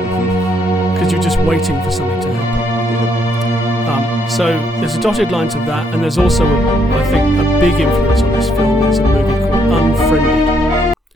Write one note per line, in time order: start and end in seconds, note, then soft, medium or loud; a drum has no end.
0.00 2.38 F#2 medium
0.00 2.34 F#4 medium
0.00 2.34 A#4 medium
2.38 5.95 A#2 soft
2.38 5.95 F4 soft
2.38 5.95 D5 soft
6.18 10.00 G1 medium
6.18 6.61 G2 soft
6.18 6.87 A#3 medium
6.18 9.96 G4 medium
6.18 6.27 G4 soft
6.18 6.86 A#4 medium
6.18 6.27 D5 soft
6.18 9.96 D5 medium
6.18 6.27 G5 soft
6.18 taiko medium
6.18 impact medium
6.42 6.50 G4 soft
6.42 6.50 D5 soft
6.42 6.53 G5 soft
6.66 7.09 G2 soft
6.66 6.74 G4 soft
6.66 6.74 D5 soft
6.66 6.75 G5 soft
6.90 7.14 C4 medium
6.90 6.98 G4 soft
6.90 7.15 C5 soft
6.90 6.98 D5 soft
6.90 6.99 G5 soft
7.14 7.56 G2 soft
7.14 7.85 D4 medium
7.14 7.22 G4 soft
7.14 7.22 D5 soft
7.14 7.85 D5 medium
7.14 7.22 G5 soft
7.14 taiko medium
7.37 7.46 G4 soft
7.37 7.45 D5 soft
7.37 7.47 G5 soft
7.61 8.04 G2 soft
7.61 7.70 G4 soft
7.61 7.69 D5 soft
7.61 7.70 G5 soft
7.85 8.57 A#3 medium
7.85 7.94 G4 soft
7.85 8.57 A#4 medium
7.85 7.93 D5 soft
7.85 7.95 G5 soft
8.09 8.51 G2 soft
8.09 8.17 G4 soft
8.09 8.17 D5 soft
8.09 8.18 G5 soft
8.09 taiko medium
8.33 8.41 G4 soft
8.33 8.41 D5 soft
8.33 8.41 G5 soft
8.56 8.99 G2 soft
8.56 9.04 A3 medium
8.56 8.65 G4 soft
8.56 9.03 A4 soft
8.56 8.64 D5 soft
8.56 8.66 G5 soft
8.81 8.89 G4 soft
8.81 8.89 D5 soft
8.81 8.89 G5 soft
9.04 9.46 G2 soft
9.04 9.52 G3 medium
9.04 9.12 G4 soft
9.04 9.52 G4 soft
9.04 9.12 D5 soft
9.04 9.13 G5 soft
9.04 taiko medium
9.28 9.36 G4 soft
9.28 9.36 D5 soft
9.28 9.36 G5 soft
9.52 9.94 G2 soft
9.52 10.00 A#3 medium
9.52 9.60 G4 soft
9.52 9.99 A#4 medium
9.52 9.60 D5 soft
9.52 9.60 G5 soft
9.75 9.83 G4 soft
9.75 9.83 D5 soft
9.75 9.84 G5 soft
9.99 10.94 D#1 medium
9.99 10.42 D#2 medium
9.99 10.71 D#4 medium
9.99 10.94 F#4 medium
9.99 10.07 A#4 soft
9.99 10.94 A#4 medium
9.99 10.07 D#5 soft
9.99 10.69 D#5 medium
9.99 10.07 F#5 soft
9.99 taiko medium
10.23 10.31 A#4 soft
10.23 10.31 D#5 soft
10.23 10.32 F#5 soft
10.46 10.89 D#2 medium
10.46 10.55 A#4 soft
10.46 10.55 D#5 soft
10.46 10.54 F#5 soft
10.70 10.94 F4 medium
10.70 10.79 A#4 soft
10.70 10.80 D#5 soft
10.70 10.94 F5 medium
10.70 10.78 F#5 soft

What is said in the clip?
Mhm. because you're just waiting for something to happen. Yeah. Um, so there's a dotted line to that, and there's also a, I think, a big influence on this film is a movie called Unfriended,